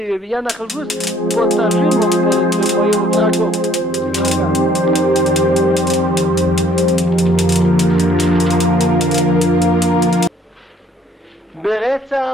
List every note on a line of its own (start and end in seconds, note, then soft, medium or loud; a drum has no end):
0.49 3.71 F3 medium
0.49 3.71 G#3 medium
0.49 3.71 C4 medium
0.49 4.85 F4 medium
0.49 3.71 G#4 medium
0.49 3.71 C5 medium
0.49 closed hi-hat medium
0.70 closed hi-hat medium
0.90 3.74 G#4 medium
0.90 closed hi-hat medium
1.00 closed hi-hat soft
1.04 closed hi-hat medium
1.07 closed hi-hat medium
1.26 8.09 C5 medium
1.31 closed hi-hat medium
1.51 3.74 G#5 medium
1.51 closed hi-hat soft
1.71 closed hi-hat medium
1.91 closed hi-hat soft
2.02 closed hi-hat soft
2.12 closed hi-hat medium
2.32 closed hi-hat soft
2.52 closed hi-hat medium
2.63 closed hi-hat soft
2.66 closed hi-hat medium
2.69 closed hi-hat medium
2.93 closed hi-hat medium
3.13 closed hi-hat soft
3.33 closed hi-hat medium
3.54 closed hi-hat soft
3.64 closed hi-hat soft
3.74 10.27 F2 medium
3.74 6.95 D#3 medium
3.74 10.27 F3 medium
3.74 6.95 G3 medium
3.74 6.95 C4 medium
3.74 6.95 G4 medium
3.74 6.95 C5 medium
3.74 closed hi-hat medium
3.92 6.98 D#4 medium
3.92 closed hi-hat soft
3.98 7.87 G4 medium
3.98 7.50 G5 medium
4.14 closed hi-hat medium
4.25 closed hi-hat soft
4.28 closed hi-hat medium
4.31 closed hi-hat medium
4.55 closed hi-hat medium
4.75 closed hi-hat soft
4.95 closed hi-hat medium
5.16 closed hi-hat soft
5.26 closed hi-hat soft
5.36 closed hi-hat medium
5.56 closed hi-hat soft
5.77 closed hi-hat medium
5.87 closed hi-hat soft
5.90 closed hi-hat medium
5.94 closed hi-hat medium
6.17 closed hi-hat medium
6.37 closed hi-hat soft
6.58 closed hi-hat medium
6.78 closed hi-hat soft
6.88 closed hi-hat soft
6.98 10.19 D3 medium
6.98 10.19 F3 medium
6.98 10.27 A#3 medium
6.98 10.27 F4 medium
6.98 10.27 A#4 medium
6.98 closed hi-hat medium
7.13 10.23 D4 medium
7.18 closed hi-hat soft
7.27 10.27 A#4 medium
7.39 closed hi-hat medium
7.49 closed hi-hat soft
7.52 closed hi-hat medium
7.56 closed hi-hat medium
7.62 10.27 F4 medium
7.79 closed hi-hat medium
7.88 10.27 F5 medium
8.00 closed hi-hat soft
8.20 closed hi-hat medium
8.40 closed hi-hat soft
8.50 closed hi-hat soft
8.60 closed hi-hat medium
8.81 closed hi-hat soft
9.01 closed hi-hat medium
9.11 closed hi-hat soft
9.14 closed hi-hat medium
9.18 closed hi-hat medium
9.41 closed hi-hat medium
9.62 closed hi-hat soft
9.82 closed hi-hat medium
10.02 closed hi-hat soft
10.13 closed hi-hat soft
10.22 10.27 D#3 medium
10.22 10.27 G3 medium
10.22 closed hi-hat medium